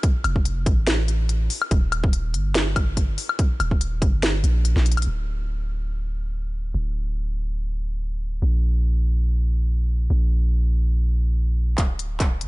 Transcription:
0.03 kick loud
0.03 closed hi-hat medium
0.24 0.68 F1 medium
0.24 closed hi-hat medium
0.24 high woodblock medium
0.36 kick medium
0.45 closed hi-hat medium
0.66 1.49 A1 medium
0.66 kick loud
0.66 closed hi-hat medium
0.87 snare loud
0.87 closed hi-hat medium
1.08 closed hi-hat medium
1.29 closed hi-hat medium
1.50 open hi-hat loud
1.62 high woodblock medium
1.71 2.36 D#1 loud
1.71 kick loud
1.71 closed hi-hat medium
1.92 closed hi-hat medium
1.92 high woodblock medium
2.04 kick loud
2.13 closed hi-hat medium
2.34 3.17 G1 medium
2.34 closed hi-hat medium
2.55 snare loud
2.55 closed hi-hat medium
2.76 kick loud
2.76 closed hi-hat medium
2.76 high woodblock medium
2.97 kick medium
2.97 closed hi-hat medium
3.18 open hi-hat loud
3.29 high woodblock medium
3.39 kick loud
3.39 closed hi-hat medium
3.60 4.03 D#1 medium
3.60 closed hi-hat medium
3.60 high woodblock medium
3.71 kick medium
3.81 closed hi-hat medium
4.02 4.43 G1 medium
4.02 kick loud
4.02 closed hi-hat medium
4.23 snare loud
4.23 closed hi-hat medium
4.44 4.75 A#1 medium
4.44 closed hi-hat medium
4.65 closed hi-hat medium
4.76 5.06 A#1 loud
4.76 snare soft
4.86 closed hi-hat medium
4.92 closed hi-hat medium
4.97 closed hi-hat medium
4.97 high woodblock medium
5.02 closed hi-hat medium
5.07 6.73 D1 medium
6.74 8.40 D1 medium
8.42 10.08 A#1 medium
10.10 11.76 A#1 medium
11.78 kick medium
11.78 clap soft
11.78 closed hi-hat medium
11.99 closed hi-hat medium
12.20 kick loud
12.20 clap soft
12.20 closed hi-hat medium
12.41 12.48 G1 medium
12.41 closed hi-hat medium

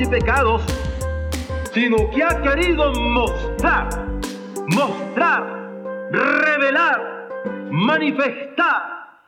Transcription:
0.00 0.65 D#2 loud
0.00 2.25 G3 medium
0.00 2.26 A#3 medium
0.00 2.26 D#4 medium
0.00 2.27 A#4 medium
0.04 0.16 G4 medium
0.04 closed hi-hat medium
0.21 0.32 A#4 medium
0.21 kick loud
0.37 cross-stick medium
0.37 closed hi-hat medium
0.69 0.96 D2 loud
0.69 0.80 C5 medium
0.69 finger snap loud
0.69 kick loud
0.69 snare loud
0.69 closed hi-hat soft
0.85 kick loud
1.01 1.42 D#2 loud
1.01 1.12 C5 medium
1.01 closed hi-hat medium
1.33 finger snap loud
1.33 snare loud
1.33 closed hi-hat medium
1.49 1.63 D#2 medium
1.49 1.61 C5 medium
1.65 cross-stick loud
1.65 closed hi-hat medium
1.82 1.93 A#4 medium
1.98 kick loud
1.98 closed hi-hat medium
2.14 2.25 C5 medium
2.28 3.23 A#1 loud
2.28 3.56 F3 medium
2.28 3.56 A#3 medium
2.28 3.57 D4 medium
2.28 2.42 A#4 loud
2.28 3.58 A#4 medium
2.28 closed hi-hat medium
2.62 closed hi-hat medium
2.79 2.90 A#4 medium
2.95 closed hi-hat medium
3.27 3.54 G#1 loud
3.27 3.38 C5 medium
3.27 closed hi-hat soft
3.43 3.54 A#4 medium
3.57 4.00 G1 loud
3.57 4.85 G3 medium
3.57 4.85 B3 medium
3.57 4.86 D4 medium
3.57 3.71 B4 medium
3.57 4.87 B4 medium
3.57 closed hi-hat medium
3.91 4.03 B4 medium
3.91 closed hi-hat medium
4.08 4.21 G1 medium
4.24 cross-stick loud
4.24 snare medium
4.24 closed hi-hat medium
4.56 4.67 G4 medium
4.56 closed hi-hat medium
4.72 finger snap medium
4.72 snare loud
4.86 7.41 G3 medium
4.86 7.42 C4 medium
4.86 7.43 D#4 medium
4.86 5.00 G4 medium
4.86 7.43 C5 medium
5.21 5.32 G4 medium
5.37 5.48 A#4 medium
5.85 5.96 C5 medium
6.17 6.29 C5 medium
6.66 6.77 C5 medium
6.98 7.09 A#4 medium
7.30 7.42 C5 medium
7.44 8.16 G3 medium
7.44 8.16 B3 medium
7.44 8.16 D4 medium
7.44 7.58 B4 loud
7.44 8.16 B4 medium
7.95 8.06 A#4 medium

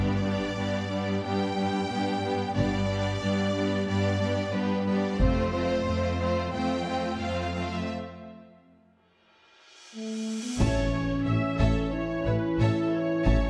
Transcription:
0.00 0.46 G1 medium
0.00 0.48 G2 medium
0.00 0.22 G3 medium
0.00 0.23 B3 medium
0.00 0.22 D4 soft
0.00 0.22 G4 soft
0.00 1.23 D5 medium
0.23 0.55 G3 soft
0.23 0.55 B3 soft
0.23 0.56 D4 soft
0.23 0.56 G4 soft
0.56 1.15 G2 medium
0.56 0.89 G3 soft
0.56 0.88 B3 soft
0.56 0.90 D4 soft
0.56 0.89 G4 soft
0.90 1.22 G3 soft
0.90 1.22 B3 soft
0.90 1.23 D4 soft
0.90 1.22 G4 soft
1.23 1.82 G2 medium
1.23 1.56 G3 medium
1.23 1.56 B3 soft
1.23 1.56 D4 medium
1.23 1.56 G4 medium
1.23 2.53 G5 medium
1.57 1.88 G3 soft
1.57 1.88 B3 soft
1.57 1.88 D4 soft
1.57 1.89 G4 soft
1.89 2.47 G2 medium
1.89 2.22 G3 medium
1.89 2.21 B3 soft
1.89 2.21 D4 medium
1.89 2.21 G4 medium
2.22 2.55 G3 medium
2.22 2.54 B3 soft
2.22 2.53 D4 soft
2.22 2.54 G4 soft
2.55 3.11 G1 medium
2.55 3.13 G2 medium
2.55 2.88 G3 medium
2.55 2.88 B3 medium
2.55 2.87 D4 soft
2.55 2.86 G4 medium
2.55 3.85 D5 medium
2.88 3.20 G3 soft
2.88 3.20 B3 soft
2.88 3.20 D4 soft
2.88 3.20 G4 medium
3.21 3.80 G2 medium
3.21 3.54 G3 soft
3.21 3.54 B3 soft
3.21 3.53 D4 soft
3.21 3.53 G4 soft
3.54 3.87 G3 soft
3.54 3.87 B3 soft
3.54 3.87 D4 soft
3.54 3.87 G4 soft
3.87 4.46 G2 medium
3.87 4.20 G3 medium
3.87 4.20 B3 medium
3.87 4.20 D4 medium
3.87 4.20 G4 soft
3.87 4.52 D5 medium
4.21 4.53 G3 medium
4.21 4.53 B3 soft
4.21 4.52 D4 soft
4.21 4.52 G4 soft
4.52 5.12 G2 medium
4.52 4.86 G3 soft
4.52 4.85 B3 soft
4.52 4.86 D4 soft
4.52 4.86 G4 soft
4.52 4.85 B4 medium
4.86 5.19 G3 medium
4.86 5.19 B3 soft
4.86 5.20 D4 soft
4.86 5.20 G4 soft
4.86 4.97 B4 medium
4.96 5.19 D5 medium
5.19 5.76 F1 medium
5.19 5.78 F2 medium
5.19 5.53 A3 medium
5.19 5.53 C4 medium
5.19 5.52 F4 soft
5.19 6.53 C5 medium
5.19 5.51 C5 soft
5.19 taiko medium
5.52 5.86 A3 soft
5.52 5.86 C4 soft
5.52 5.85 F4 soft
5.52 5.85 C5 soft
5.86 6.46 F2 medium
5.86 6.18 A3 soft
5.86 6.18 C4 soft
5.86 6.19 F4 soft
5.86 6.18 C5 soft
6.19 6.52 A3 soft
6.19 6.52 C4 soft
6.19 6.52 F4 soft
6.19 6.53 C5 soft
6.53 7.13 F2 medium
6.53 6.87 A3 soft
6.53 6.87 C4 soft
6.53 6.87 F4 soft
6.53 6.86 C5 soft
6.53 7.20 G5 medium
6.87 7.20 A3 soft
6.87 7.21 C4 soft
6.87 7.20 F4 soft
6.87 7.20 C5 soft
7.21 7.81 F2 soft
7.21 7.53 A3 soft
7.21 7.53 C4 soft
7.21 7.54 F4 soft
7.21 7.54 C5 soft
7.21 7.72 F5 medium
7.54 7.88 A3 soft
7.54 7.88 C4 soft
7.54 7.88 F4 soft
7.54 7.88 C5 soft
7.73 7.89 E5 medium
7.89 cymbal swell soft
9.94 10.40 A3 medium
10.42 10.59 B3 soft
10.59 10.68 A1 soft
10.59 10.74 A1 medium
10.59 10.67 A2 medium
10.59 11.56 A2 medium
10.59 13.49 E3 soft
10.59 11.93 C#4 medium
10.59 13.49 C#4 soft
10.59 11.22 C#5 medium
10.59 10.91 C#5 soft
10.59 10.90 E5 soft
10.59 10.91 A5 medium
10.59 taiko medium
10.59 impact medium
11.26 11.34 A1 soft
11.26 11.40 A1 soft
11.26 11.34 A2 soft
11.26 11.35 C#5 soft
11.26 11.34 E5 soft
11.26 11.60 E5 medium
11.59 11.67 A1 medium
11.59 11.73 A1 soft
11.59 11.67 A2 medium
11.59 11.93 A4 soft
11.59 11.91 C#5 soft
11.59 11.91 E5 medium
11.59 11.90 A5 medium
11.59 taiko medium
11.92 13.26 E4 medium
11.92 12.25 C#5 soft
12.25 12.33 A1 soft
12.25 12.39 A1 soft
12.25 12.34 A2 soft
12.25 12.59 B4 soft
12.25 12.34 C#5 soft
12.25 12.34 E5 soft
12.58 12.66 A1 medium
12.58 12.73 A1 soft
12.58 12.68 A2 medium
12.58 12.92 A4 soft
12.58 12.91 C#5 medium
12.58 12.91 E5 soft
12.58 12.91 A5 medium
12.93 13.49 C#5 medium
13.25 13.38 A1 medium
13.25 13.34 A1 medium
13.25 13.34 A2 medium
13.25 13.49 C#4 medium
13.25 13.49 C#5 soft
13.25 13.49 E5 soft
13.25 13.49 A5 medium
13.25 taiko medium

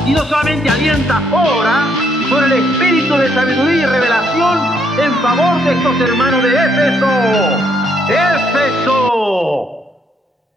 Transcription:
0.00 0.15 A1 medium
0.00 0.15 A2 medium
0.00 0.16 E3 loud
0.00 0.16 A3 loud
0.06 shaker soft
0.16 muted overdriven electric guitar stroke medium
0.16 muted fingered electric bass stroke soft
0.16 kick medium
0.16 open hi-hat medium
0.16 shaker medium
0.30 shaker soft
0.42 0.67 A1 medium
0.42 0.63 A2 medium
0.42 0.63 E3 medium
0.42 open hi-hat medium
0.42 shaker medium
0.56 shaker soft
0.67 0.92 D2 medium
0.67 0.92 D3 medium
0.67 0.93 A3 medium
0.67 0.93 D4 loud
0.67 snare loud
0.67 open hi-hat medium
0.67 shaker loud
0.84 shaker soft
0.93 1.18 G1 loud
0.93 1.44 G2 medium
0.93 1.44 D3 medium
0.93 1.44 G3 loud
0.93 kick loud
0.93 open hi-hat medium
0.93 shaker medium
1.07 snare soft
1.07 shaker soft
1.44 1.94 A2 medium
1.44 1.95 E3 loud
1.44 1.95 A3 medium
1.44 1.99 D5 medium
1.94 2.20 D#3 medium
1.94 2.21 A#3 medium
1.94 2.21 D#4 medium
2.00 2.22 E5 medium
2.21 2.46 C3 medium
2.21 2.46 G3 loud
2.21 2.47 C4 loud
2.25 3.22 E5 medium
2.47 2.71 C3 medium
2.47 2.72 G3 medium
2.47 2.72 C4 medium
2.72 2.97 C3 medium
2.72 2.97 G3 medium
2.72 2.98 C4 loud
2.98 3.22 C3 medium
2.98 3.23 G3 medium
2.98 3.23 C4 medium
3.23 3.47 G2 medium
3.23 3.47 D3 medium
3.23 3.48 G3 loud
3.23 3.49 G5 medium
3.48 3.73 G2 medium
3.48 3.74 D3 medium
3.48 3.74 G3 medium
3.48 3.98 G5 loud
3.75 3.99 G2 medium
3.75 3.99 D3 medium
3.75 3.99 G3 medium
4.01 4.25 A2 medium
4.01 4.25 E3 loud
4.01 4.25 A3 loud
4.01 4.76 E5 loud
4.26 4.49 A2 loud
4.26 4.50 E3 loud
4.26 4.50 A3 loud
4.51 4.75 A2 medium
4.51 4.76 E3 medium
4.51 4.76 A3 medium
4.76 5.00 A2 medium
4.76 5.01 E3 medium
4.76 5.01 A3 medium
4.76 5.20 D5 loud
5.01 5.26 A2 medium
5.01 5.27 E3 loud
5.01 5.27 A3 medium
5.20 5.28 C5 loud
5.28 5.53 F2 loud
5.28 5.53 C3 loud
5.28 5.53 F3 loud
5.28 6.01 C5 medium
5.54 5.79 F2 medium
5.54 5.79 C3 medium
5.54 5.80 F3 medium
5.80 6.04 F2 medium
5.80 6.05 C3 medium
5.80 6.04 F3 loud
6.05 6.30 F2 medium
6.05 6.30 C3 medium
6.05 6.30 F3 loud
6.05 6.30 A5 loud
6.30 6.55 C3 loud
6.30 6.54 G3 medium
6.30 6.55 C4 loud
6.30 6.81 G5 medium
6.56 6.81 C3 medium
6.56 6.81 G3 medium
6.56 6.82 C4 medium
6.82 7.07 C3 medium
6.82 7.08 G3 medium
6.82 7.08 C4 medium
6.82 7.35 G5 medium
7.08 7.32 C3 medium
7.08 7.32 G3 loud
7.08 7.33 C4 medium
7.33 7.58 G2 loud
7.33 7.58 D3 loud
7.33 7.59 G3 loud
7.33 7.81 F5 medium
7.59 7.83 G2 medium
7.59 7.84 D3 medium
7.59 7.84 G3 medium
7.84 8.09 G2 medium
7.84 8.09 D3 medium
7.84 8.09 G3 medium
7.84 7.95 F5 medium
7.95 8.34 E5 medium
8.11 8.35 A2 medium
8.11 8.36 E3 loud
8.11 8.36 A3 loud
8.35 8.61 A2 medium
8.35 8.61 E3 medium
8.35 8.62 A3 loud
8.35 8.83 E5 medium
8.62 8.86 A2 medium
8.62 8.86 E3 loud
8.62 8.87 A3 medium
8.88 9.09 A2 medium
8.88 9.09 E3 medium
8.88 9.09 A3 medium

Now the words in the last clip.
y no solamente alienta, ora por el espíritu de sabiduría y revelación en favor de estos hermanos de Éfeso. Éfeso